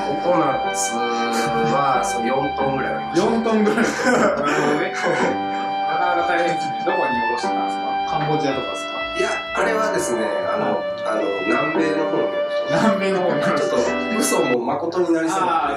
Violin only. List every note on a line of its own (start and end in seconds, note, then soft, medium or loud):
0.00 3.89 G5 soft
4.58 5.23 F#5 soft
5.21 6.90 G5 medium
6.89 7.41 A5 medium
7.42 8.49 G5 medium
8.52 9.59 E5 medium
9.57 11.22 D5 soft
11.20 11.75 E5 medium
11.74 13.32 D5 medium
13.33 13.87 D5 medium
13.86 14.54 E5 medium